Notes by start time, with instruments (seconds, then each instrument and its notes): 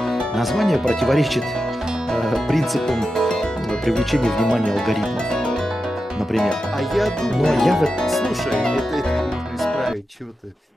Already playing: steel-string acoustic guitar B2 F#3 B3 D#4 F#4, five-string banjo B3 D#4
0.07 five-string banjo F#4
0.20 upright bass C#2, steel-string acoustic guitar F#2 D5, five-string banjo A4
0.34 five-string banjo F#4
0.47 upright bass D#2, steel-string acoustic guitar F#3 B3 D#4 F#4 D#5, five-string banjo B3
0.61 five-string banjo A4
0.74 upright bass E2, steel-string acoustic guitar E2, five-string banjo B3
0.87 five-string banjo E4, steel-string acoustic guitar E5
1.01 steel-string acoustic guitar E3 G#3 B3 E4 D5, five-string banjo E4
1.15 steel-string acoustic guitar B3 E4, five-string banjo E4
1.27 upright bass B1, steel-string acoustic guitar B2, five-string banjo E4
1.42 five-string banjo B3, steel-string acoustic guitar E5
1.54 steel-string acoustic guitar E3 G#3 B3 E4, five-string banjo E4
1.68 steel-string acoustic guitar B3 E4, five-string banjo E4
1.81 upright bass E2, steel-string acoustic guitar E2, five-string banjo A3
1.87 five-string banjo B3
1.95 five-string banjo E4
2.07 steel-string acoustic guitar E3 G#3 B3 E4, five-string banjo E4
2.22 five-string banjo E4
2.35 upright bass B1, steel-string acoustic guitar B2 G#4, five-string banjo E4
2.49 five-string banjo E4, steel-string acoustic guitar E4
2.61 steel-string acoustic guitar E3 G#3 B3 D#4 E4, five-string banjo E4
2.76 five-string banjo B3, steel-string acoustic guitar F#4
2.88 steel-string acoustic guitar E2 G#4, upright bass E2, five-string banjo E3
3.02 five-string banjo B3, steel-string acoustic guitar A4
3.15 steel-string acoustic guitar E3 G#3 B3 E4 B4, five-string banjo E4
3.29 five-string banjo B3, steel-string acoustic guitar C5
3.42 upright bass C#2, steel-string acoustic guitar F#2 B4, five-string banjo E4
3.56 five-string banjo E4, steel-string acoustic guitar E4
3.69 upright bass B1, steel-string acoustic guitar G#2 G#4, five-string banjo E4
3.83 five-string banjo E4, steel-string acoustic guitar B4
3.96 upright bass A1, steel-string acoustic guitar A2 C#5, five-string banjo E3
4.10 five-string banjo A3, steel-string acoustic guitar B4
4.22 steel-string acoustic guitar E3 A3 C#4 E4 D#5, five-string banjo E4
4.37 five-string banjo A3, steel-string acoustic guitar E5
4.49 upright bass E2, steel-string acoustic guitar E2 C#5, five-string banjo C#4
4.64 five-string banjo E4, steel-string acoustic guitar D#5
4.76 steel-string acoustic guitar E3 A3 C#4 E4 E5, five-string banjo A4
4.90 five-string banjo C#4, steel-string acoustic guitar C#4 E4 F5
5.03 upright bass B1, steel-string acoustic guitar B2 D#5, five-string banjo B3
5.17 five-string banjo D#4, steel-string acoustic guitar E5
5.29 steel-string acoustic guitar F#3 B3 D#4 F#4 C#5, five-string banjo F#4
5.44 five-string banjo B3, steel-string acoustic guitar A#4
5.56 upright bass F#2, steel-string acoustic guitar G#2 B4, five-string banjo F#4
5.70 five-string banjo A4
5.84 steel-string acoustic guitar F#2, five-string banjo D#4
5.97 five-string banjo F#4
6.10 steel-string acoustic guitar E2, upright bass E2, five-string banjo B3
6.36 steel-string acoustic guitar E3 G#3 B3 E4 F#5, five-string banjo E4
6.51 five-string banjo B3, steel-string acoustic guitar B3 E4 D#5
6.63 upright bass G#1, steel-string acoustic guitar G#2 E5, five-string banjo E4
6.78 five-string banjo B3, steel-string acoustic guitar G#4
6.90 upright bass A1, steel-string acoustic guitar A2 B4, five-string banjo E4
7.04 five-string banjo E3, steel-string acoustic guitar E5
7.17 upright bass B1, steel-string acoustic guitar B2 D#5, five-string banjo F#3
7.31 five-string banjo B3, steel-string acoustic guitar F#5
7.43 steel-string acoustic guitar F#3 B3 D#4 F#4 A5, five-string banjo F#4
7.57 five-string banjo B3, steel-string acoustic guitar G#5
7.70 upright bass F#1, steel-string acoustic guitar F#2 F#5, five-string banjo D#4
7.85 five-string banjo F#4, steel-string acoustic guitar E5
7.97 steel-string acoustic guitar F#3 B3 D#4 F#4 D#5, five-string banjo A4
8.12 five-string banjo D#4, steel-string acoustic guitar C#5
8.24 upright bass B1, steel-string acoustic guitar B2 D#5, five-string banjo B3
8.38 five-string banjo D#4, steel-string acoustic guitar E5
8.50 upright bass B1, steel-string acoustic guitar F#3 B3 D#4 F#4 F#5, five-string banjo F#4
8.65 five-string banjo B3, steel-string acoustic guitar E5
8.78 upright bass C#2, steel-string acoustic guitar F#2 D#5, five-string banjo F#4
8.93 five-string banjo A4
9.04 upright bass D#2, steel-string acoustic guitar F#3 B3 D#4 F#4, five-string banjo D#4
9.18 steel-string acoustic guitar D#4 F#4, five-string banjo F#4
9.32 upright bass E2, steel-string acoustic guitar E2, five-string banjo B3
9.46 five-string banjo E4
9.58 steel-string acoustic guitar E3 G#3 B3 E4, five-string banjo E4
9.73 five-string banjo E4
9.86 upright bass B1, steel-string acoustic guitar B2, five-string banjo E4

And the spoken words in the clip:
название противоречит э, принципам привлечение внимания алгоритмов, например. А я думаю, Но я в... слушай, это, это ведь можно исправить, чего ты...